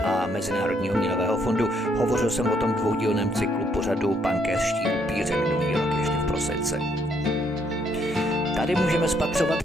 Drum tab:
SH |xxxxxxxxxxxxxxxx|xxxxxxxxxxxxxxxx|xxxxxxxxxxxxxxxx|xxxxxxxxxxxxxxxx|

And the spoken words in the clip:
a Mezinárodního měnového fondu. Hovořil jsem o tom dvoudílném cyklu pořadu bankéřští upíře minulý rok, ještě v prosinci. Tady můžeme spatřovat